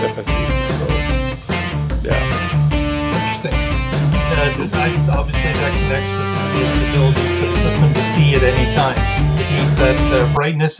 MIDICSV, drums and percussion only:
0, 0, Header, 1, 2, 480
1, 0, Start_track
1, 0, Key_signature, -1, "minor"
1, 0, Tempo, 404040
1, 326, Time_signature, 4, 2, 24, 8
1, 12318, End_track
2, 0, Start_track
2, 0, Title_t, "Drums"
2, 334, Note_on_c, 9, 36, 107
2, 342, Note_on_c, 9, 46, 61
2, 453, Note_off_c, 9, 36, 0
2, 461, Note_off_c, 9, 46, 0
2, 575, Note_on_c, 9, 36, 102
2, 693, Note_off_c, 9, 36, 0
2, 709, Note_on_c, 9, 38, 36
2, 800, Note_on_c, 9, 54, 85
2, 822, Note_off_c, 9, 38, 0
2, 822, Note_on_c, 9, 38, 106
2, 822, Note_on_c, 9, 46, 55
2, 918, Note_off_c, 9, 54, 0
2, 941, Note_off_c, 9, 38, 0
2, 941, Note_off_c, 9, 46, 0
2, 1059, Note_on_c, 9, 36, 98
2, 1178, Note_off_c, 9, 36, 0
2, 1296, Note_on_c, 9, 36, 105
2, 1301, Note_on_c, 9, 46, 48
2, 1415, Note_off_c, 9, 36, 0
2, 1420, Note_off_c, 9, 46, 0
2, 1766, Note_on_c, 9, 54, 91
2, 1771, Note_on_c, 9, 38, 108
2, 1771, Note_on_c, 9, 46, 49
2, 1885, Note_off_c, 9, 54, 0
2, 1890, Note_off_c, 9, 38, 0
2, 1890, Note_off_c, 9, 46, 0
2, 2257, Note_on_c, 9, 36, 104
2, 2260, Note_on_c, 9, 46, 59
2, 2376, Note_off_c, 9, 36, 0
2, 2379, Note_off_c, 9, 46, 0
2, 2498, Note_on_c, 9, 36, 99
2, 2617, Note_off_c, 9, 36, 0
2, 2744, Note_on_c, 9, 38, 100
2, 2744, Note_on_c, 9, 46, 56
2, 2753, Note_on_c, 9, 54, 79
2, 2863, Note_off_c, 9, 38, 0
2, 2863, Note_off_c, 9, 46, 0
2, 2872, Note_off_c, 9, 54, 0
2, 3219, Note_on_c, 9, 36, 101
2, 3224, Note_on_c, 9, 46, 56
2, 3338, Note_off_c, 9, 36, 0
2, 3343, Note_off_c, 9, 46, 0
2, 3696, Note_on_c, 9, 54, 81
2, 3706, Note_on_c, 9, 38, 106
2, 3706, Note_on_c, 9, 46, 59
2, 3815, Note_off_c, 9, 54, 0
2, 3825, Note_off_c, 9, 38, 0
2, 3825, Note_off_c, 9, 46, 0
2, 4174, Note_on_c, 9, 46, 58
2, 4176, Note_on_c, 9, 36, 107
2, 4293, Note_off_c, 9, 46, 0
2, 4295, Note_off_c, 9, 36, 0
2, 4420, Note_on_c, 9, 36, 98
2, 4539, Note_off_c, 9, 36, 0
2, 4654, Note_on_c, 9, 54, 84
2, 4659, Note_on_c, 9, 38, 109
2, 4659, Note_on_c, 9, 46, 57
2, 4773, Note_off_c, 9, 54, 0
2, 4778, Note_off_c, 9, 38, 0
2, 4778, Note_off_c, 9, 46, 0
2, 4897, Note_on_c, 9, 36, 110
2, 5016, Note_off_c, 9, 36, 0
2, 5022, Note_on_c, 9, 38, 31
2, 5140, Note_off_c, 9, 38, 0
2, 5140, Note_on_c, 9, 36, 100
2, 5145, Note_on_c, 9, 46, 56
2, 5258, Note_off_c, 9, 36, 0
2, 5264, Note_off_c, 9, 46, 0
2, 5615, Note_on_c, 9, 38, 106
2, 5615, Note_on_c, 9, 46, 50
2, 5617, Note_on_c, 9, 54, 95
2, 5734, Note_off_c, 9, 38, 0
2, 5734, Note_off_c, 9, 46, 0
2, 5736, Note_off_c, 9, 54, 0
2, 6087, Note_on_c, 9, 46, 55
2, 6096, Note_on_c, 9, 36, 108
2, 6206, Note_off_c, 9, 46, 0
2, 6215, Note_off_c, 9, 36, 0
2, 6341, Note_on_c, 9, 36, 97
2, 6459, Note_off_c, 9, 36, 0
2, 6568, Note_on_c, 9, 54, 94
2, 6585, Note_on_c, 9, 38, 114
2, 6585, Note_on_c, 9, 46, 52
2, 6687, Note_off_c, 9, 54, 0
2, 6704, Note_off_c, 9, 38, 0
2, 6704, Note_off_c, 9, 46, 0
2, 6814, Note_on_c, 9, 36, 105
2, 6932, Note_on_c, 9, 38, 32
2, 6933, Note_off_c, 9, 36, 0
2, 7051, Note_off_c, 9, 38, 0
2, 7053, Note_on_c, 9, 46, 51
2, 7172, Note_off_c, 9, 46, 0
2, 7524, Note_on_c, 9, 38, 60
2, 7528, Note_on_c, 9, 54, 99
2, 7643, Note_off_c, 9, 38, 0
2, 7646, Note_off_c, 9, 54, 0
2, 7765, Note_on_c, 9, 38, 86
2, 7884, Note_off_c, 9, 38, 0
2, 7888, Note_on_c, 9, 38, 82
2, 8005, Note_on_c, 9, 49, 127
2, 8007, Note_off_c, 9, 38, 0
2, 8014, Note_on_c, 9, 36, 109
2, 8124, Note_off_c, 9, 49, 0
2, 8132, Note_off_c, 9, 36, 0
2, 8251, Note_on_c, 9, 51, 75
2, 8370, Note_off_c, 9, 51, 0
2, 8499, Note_on_c, 9, 38, 109
2, 8499, Note_on_c, 9, 51, 93
2, 8500, Note_on_c, 9, 54, 100
2, 8618, Note_off_c, 9, 38, 0
2, 8618, Note_off_c, 9, 51, 0
2, 8619, Note_off_c, 9, 54, 0
2, 8622, Note_on_c, 9, 38, 34
2, 8734, Note_on_c, 9, 51, 75
2, 8741, Note_off_c, 9, 38, 0
2, 8853, Note_off_c, 9, 51, 0
2, 8965, Note_on_c, 9, 51, 103
2, 8971, Note_on_c, 9, 36, 107
2, 9083, Note_off_c, 9, 51, 0
2, 9090, Note_off_c, 9, 36, 0
2, 9220, Note_on_c, 9, 51, 68
2, 9339, Note_off_c, 9, 51, 0
2, 9446, Note_on_c, 9, 54, 106
2, 9447, Note_on_c, 9, 38, 113
2, 9447, Note_on_c, 9, 51, 100
2, 9564, Note_off_c, 9, 54, 0
2, 9566, Note_off_c, 9, 38, 0
2, 9566, Note_off_c, 9, 51, 0
2, 9683, Note_on_c, 9, 51, 70
2, 9801, Note_off_c, 9, 51, 0
2, 9926, Note_on_c, 9, 51, 105
2, 9932, Note_on_c, 9, 36, 115
2, 10044, Note_off_c, 9, 51, 0
2, 10051, Note_off_c, 9, 36, 0
2, 10172, Note_on_c, 9, 36, 102
2, 10177, Note_on_c, 9, 51, 75
2, 10291, Note_off_c, 9, 36, 0
2, 10296, Note_off_c, 9, 51, 0
2, 10413, Note_on_c, 9, 38, 117
2, 10413, Note_on_c, 9, 51, 106
2, 10417, Note_on_c, 9, 54, 100
2, 10532, Note_off_c, 9, 38, 0
2, 10532, Note_off_c, 9, 51, 0
2, 10536, Note_off_c, 9, 54, 0
2, 10657, Note_on_c, 9, 36, 101
2, 10661, Note_on_c, 9, 51, 72
2, 10776, Note_off_c, 9, 36, 0
2, 10780, Note_off_c, 9, 51, 0
2, 10897, Note_on_c, 9, 36, 90
2, 10903, Note_on_c, 9, 51, 100
2, 11016, Note_off_c, 9, 36, 0
2, 11022, Note_off_c, 9, 51, 0
2, 11156, Note_on_c, 9, 51, 83
2, 11275, Note_off_c, 9, 51, 0
2, 11378, Note_on_c, 9, 38, 106
2, 11378, Note_on_c, 9, 51, 107
2, 11392, Note_on_c, 9, 54, 103
2, 11497, Note_off_c, 9, 38, 0
2, 11497, Note_off_c, 9, 51, 0
2, 11510, Note_off_c, 9, 54, 0
2, 11604, Note_on_c, 9, 51, 79
2, 11609, Note_on_c, 9, 36, 101
2, 11722, Note_off_c, 9, 51, 0
2, 11728, Note_off_c, 9, 36, 0
2, 11852, Note_on_c, 9, 36, 117
2, 11852, Note_on_c, 9, 51, 115
2, 11971, Note_off_c, 9, 36, 0
2, 11971, Note_off_c, 9, 51, 0
2, 12078, Note_on_c, 9, 51, 73
2, 12197, Note_off_c, 9, 51, 0
2, 12318, End_track
0, 0, End_of_file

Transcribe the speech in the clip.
fsd so yeah Interesting. Mhm. Uh, Cool. I obviously that connects with the its ability for the system to see at any time, It needs that uh, brightness.